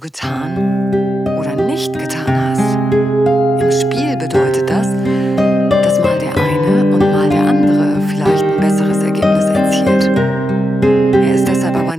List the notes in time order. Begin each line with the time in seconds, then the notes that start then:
0.23 C3
0.56 G3
0.92 G4
1.26 D#5
1.58 G4
1.95 D#4
2.27 C3
2.58 G#3
2.92 G#4
3.26 F5
3.61 G#4
3.97 F4
4.34 C3 G4
4.70 G3
5.05 C4
5.37 G3 D#5
5.71 C4 D5
6.04 D#4 C5
6.36 D3 B4
6.67 G3
7.00 D4 G4
7.30 G3 F4
7.63 D4
7.95 G3
8.26 D#3 G4
8.58 G3
8.90 C4
9.22 G3 D#5
9.55 C4 D5
9.86 G3 C5
10.16 C3 A#4
10.49 G3
10.82 C4 G#4
11.13 G3 G4
11.47 C4
11.77 D#4